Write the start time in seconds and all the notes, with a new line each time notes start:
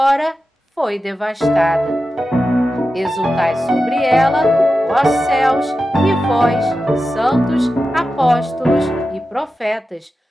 1.40 D2 D3 A4 E5
1.87 A3 D4 F#4
2.17 B4 D#5 F#5
2.31 B1 B2
2.77 A3 D#4 F#4
3.05 A5
3.23 E1 E2 D5 E5 G#5
3.69 B3 D4 E4 F#5
3.97 E5
4.11 A1 A2 F#5
4.43 A4 C#5 E5
4.58 A3 C#4 G4
4.89 C#5
5.03 D2 D3 A4 D5 F#5
5.50 A3 D4 F#4
5.79 G5
5.93 G1 G2 G3 B3 D4 A5
6.24 G5
6.41 A1 A2 G3 A#3 C#4 F#5
6.71 E5
6.86 D2 D3 F#4 A4 D5
7.31 B1 B2
7.76 C#2 C#3
8.20 E2 E3
8.65 D2 A2 F#3 A3 D4 F#4